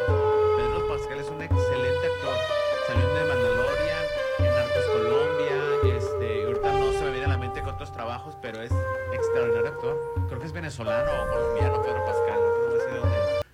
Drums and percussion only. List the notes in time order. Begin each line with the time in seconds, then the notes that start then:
0.08 tombak dum
0.32 tombak tek
0.57 tombak ka
0.80 tombak tek
1.04 tombak tek
1.16 tombak ka
1.27 tombak tek
1.40 tombak ka
1.51 tombak dum
1.76 tombak tek
2.01 tombak ka
2.24 tombak tek
2.72 tombak tek
2.96 tombak dum
3.20 tombak tek
3.44 tombak ka
3.68 tombak tek
4.15 tombak tek
4.39 tombak dum
4.64 tombak tek
4.87 tombak ka
5.11 tombak tek
5.59 tombak tek
5.83 tombak dum
6.07 tombak tek
6.54 tombak tek
7.02 tombak tek
7.26 tombak dum
7.99 tombak tek
8.46 tombak tek
8.70 tombak dum
8.95 tombak tek
9.43 tombak tek
9.91 tombak tek
10.16 tombak dum
10.41 tombak tek
10.88 tombak tek
11.36 tombak tek
11.60 tombak dum
11.84 tombak tek
12.31 tombak tek
12.56 tombak tek
12.68 tombak ka
12.79 tombak tek
12.92 tombak ka
13.04 tombak dum
13.27 tombak tek